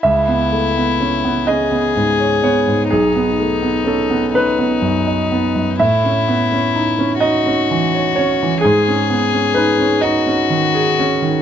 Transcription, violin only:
X:1
M:6/8
L:1/8
Q:3/8=42
K:C#m
V:1 name="Violin"
E3 G3 | D3 D3 | E3 F3 | G3 F3 |]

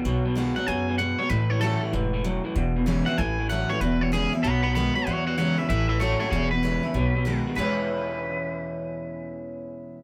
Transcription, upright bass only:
X:1
M:4/4
L:1/8
Q:"Swing" 1/4=192
K:E
V:1 name="Upright bass" clef=bass
B,,,4 F,,4 | A,,,4 E,,,4 | E,,,4 A,,,4 | E,,,4 B,,,4 |
E,,4 A,,,4 | E,,,4 B,,,4 | E,,8- | E,,8 |]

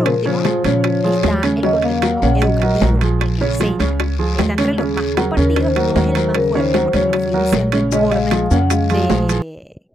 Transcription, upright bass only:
X:1
M:4/4
L:1/8
Q:1/4=153
K:Bbm
V:1 name="Upright bass" clef=bass
B,,3 B,,3 E,,2- | E,,3 B,,,3 B,,,2- | B,,,3 D,,3 E,,2- | E,,3 E,,3 E,,2- |
E,,3 E,,3 B,,,2- | B,,,3 F,,3 B,,,2 |]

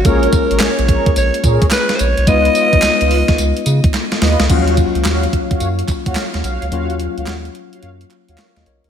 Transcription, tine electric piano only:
X:1
M:4/4
L:1/16
Q:"Swing 16ths" 1/4=108
K:Ebm
V:1 name="Tine electric piano"
z16 | z16 | z16 | z12 [Bd] e [Bd] [GB] |]
V:2 name="Tine electric piano"
[A,B,DF]16 | [A,CEF]16 | [F,G,B,DF]16 | [G,B,DF]16 |]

